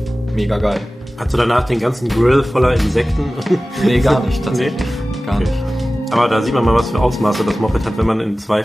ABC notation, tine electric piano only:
X:1
M:4/4
L:1/16
Q:"Swing 16ths" 1/4=89
K:Bbdor
V:1 name="Tine electric piano"
[B,,B,=DGAc]12 [B,,B,DA_c]4 | z6 G2 [B,B]4 [=B,=B]4 | [Cc]4 [B,B]2 [A,A] [F,F]6 z3 |]
V:2 name="Tine electric piano" clef=bass
z16 | z6 [D,F,G,C]6 [=D,=A,^C]4 | z2 [D,A,C]12- [D,A,C]2 |]